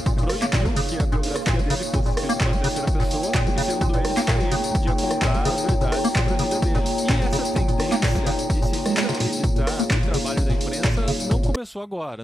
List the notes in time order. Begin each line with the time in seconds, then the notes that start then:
Already playing: A#3 D#4 F4 G#4 C#5 F5
0.06 A#2, kick, closed hi-hat, tambourine
0.18 A#2, closed hi-hat, tambourine
0.29 cross-stick, open hi-hat, tambourine
0.42 A#3, clap, closed hi-hat, tambourine
0.53 A#2, kick, snare, clap, closed hi-hat, tambourine
0.65 C#4, kick, snare, closed hi-hat, tambourine
0.76 C#3, open hi-hat, tambourine
0.89 closed hi-hat, tambourine
1.00 kick, closed hi-hat, tambourine
1.12 A#2, closed hi-hat, tambourine
1.23 snare, open hi-hat, tambourine
1.36 cross-stick, closed hi-hat, tambourine
1.47 A#2, kick, snare, clap, closed hi-hat, tambourine
1.59 C#4, closed hi-hat, tambourine
1.70 C#3, open hi-hat, tambourine
1.82 closed hi-hat, tambourine
1.94 A#2 G5, kick, closed hi-hat, tambourine
2.06 A#2, closed hi-hat, tambourine
2.17 cross-stick, open hi-hat
2.29 A#3, closed hi-hat, tambourine
2.40 A#2, kick, snare, clap, closed hi-hat, tambourine
2.53 C#4, closed hi-hat, tambourine
2.64 C#3, open hi-hat, tambourine
2.76 closed hi-hat, tambourine
2.87 kick, closed hi-hat, tambourine
3.00 A#2, snare, closed hi-hat, tambourine
3.04 A#5
3.11 open hi-hat, tambourine
3.23 closed hi-hat, tambourine
3.34 A#2, kick, snare, clap, closed hi-hat, tambourine
3.46 C#4, closed hi-hat, tambourine
3.58 C#3, open hi-hat, tambourine
3.70 closed hi-hat, tambourine
3.81 A#2, kick, closed hi-hat, tambourine
3.94 A#2, closed hi-hat, tambourine
4.05 cross-stick, open hi-hat, tambourine
4.17 A#3, clap, closed hi-hat, tambourine
4.28 A#2, kick, snare, clap, closed hi-hat, tambourine
4.40 C#4, snare, closed hi-hat, tambourine
4.52 C#3, open hi-hat, tambourine
4.64 closed hi-hat, tambourine
4.75 kick, closed hi-hat, tambourine
4.87 A#2, closed hi-hat, tambourine
4.98 snare, open hi-hat, tambourine
5.11 cross-stick, closed hi-hat, tambourine
5.22 A#2, kick, snare, clap, closed hi-hat, tambourine
5.34 C#4, closed hi-hat, tambourine
5.45 C#3, open hi-hat, tambourine
5.58 closed hi-hat, tambourine
5.69 A#2, kick, closed hi-hat, tambourine
5.81 A#2, closed hi-hat, tambourine
5.92 cross-stick, open hi-hat
6.04 A#3, closed hi-hat, tambourine
6.15 A#2, kick, snare, clap, closed hi-hat, tambourine
6.28 C#4, closed hi-hat, tambourine
6.39 C#3, open hi-hat, tambourine
6.51 closed hi-hat, tambourine
6.62 kick, closed hi-hat, tambourine
6.75 A#2, snare, closed hi-hat, tambourine
6.86 open hi-hat, tambourine
6.98 closed hi-hat, tambourine
7.09 A#2, kick, snare, clap, closed hi-hat, tambourine
7.21 C#4, closed hi-hat, tambourine
7.33 C#3, open hi-hat, tambourine
7.45 closed hi-hat, tambourine
7.56 A#2, kick, closed hi-hat, tambourine
7.68 A#2, closed hi-hat, tambourine
7.80 cross-stick, open hi-hat, tambourine
7.92 A#3, clap, closed hi-hat, tambourine
8.03 A#2, kick, snare, clap, closed hi-hat, tambourine
8.15 C#4, kick, snare, closed hi-hat, tambourine
8.26 C#3, open hi-hat, tambourine
8.39 closed hi-hat, tambourine
8.50 kick, closed hi-hat, tambourine
8.62 A#2, closed hi-hat, tambourine
8.73 snare, open hi-hat, tambourine
8.85 G#3, cross-stick, closed hi-hat, tambourine
8.97 G#3, snare, clap, closed hi-hat, tambourine
9.03 snare, tambourine
9.09 C#3, snare, closed hi-hat, tambourine
9.15 snare, tambourine
9.20 A#2, open hi-hat, tambourine
9.33 closed hi-hat, tambourine
9.44 A#2 F5, kick, closed hi-hat, tambourine
9.56 A#2, closed hi-hat, tambourine
9.67 cross-stick, open hi-hat
9.79 A#3, closed hi-hat, tambourine
9.90 A#2, kick, snare, clap, closed hi-hat, tambourine
10.03 C#4, closed hi-hat, tambourine
10.14 C#3, open hi-hat, tambourine
10.26 closed hi-hat, tambourine
10.37 kick, closed hi-hat, tambourine
10.49 A#2, snare, closed hi-hat, tambourine
10.54 F5
10.61 open hi-hat, tambourine
10.73 closed hi-hat, tambourine
10.84 A#2, kick, snare, clap, closed hi-hat, tambourine
10.96 C#4, closed hi-hat, tambourine
11.08 C#3, open hi-hat, tambourine
11.20 closed hi-hat, tambourine
11.31 A#2, kick, closed hi-hat, tambourine
11.43 A#2, closed hi-hat, tambourine